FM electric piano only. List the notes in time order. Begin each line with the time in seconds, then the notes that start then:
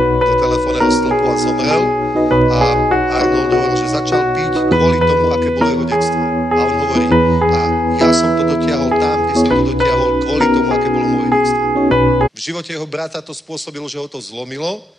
Already playing: B1 B2 D#4 F#4 B4 C#5
0.81 B3 D#4 F#4 C#5
2.15 D#4 F#4 B4 D#5
2.31 B1 B2 D#4 F#4 B4 C#5
3.21 D#4 F#4 B4 C#5
4.55 D#4 F#4 B4 D#5
4.71 E2 E3 B3 E4 G#4 B4
5.61 B3 E4 G#4 C#5
6.95 B3 E4 G#4 B4
7.11 E2 E3 B3 E4 G#4 A#5
8.00 B3 E4 G#4 B4
9.35 B3 E4 G#4 C#5
9.50 B1 B2 C#4 D#4 F#4 B4
10.40 B3 C#4 D#4 F#4
11.75 C#4 D#4 F#4 C#5
11.91 B1 B2 C#4 D#4 F#4 C#5